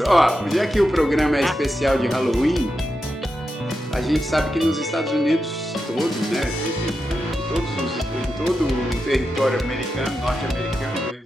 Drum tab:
CC |--------------|--------------|--------------|--------------|
RD |--------------|--------------|--------------|--------------|
HH |x-x-x-x-x-x-x-|x-x-x-x-x-x-x-|x-x-x-x-x-x-x-|--------------|
SD |----o---------|----o-o-------|----o-o-o-----|--------o-oooo|
BD |o-----o-o-o---|o-o---o-o-o---|o-----o-o-o---|--------------|

CC |x-------------|--------------|--------------|
RD |--x-x-x-x-x-x-|x-x-x-x-x-x-x-|x-x-x-x-x-x-x-|
HH |--------------|--------------|--------------|
SD |----o---------|----o---o---o-|--o-o-o---o---|
BD |o-----o-o-o---|o-o---o-o-o---|o-----o-o-o---|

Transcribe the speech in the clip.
ó, já que o programa é especial de Halloween, a gente sabe que nos Estados Unidos todo, né, enfim, em, todos os, em todo o território americano, norte-americano,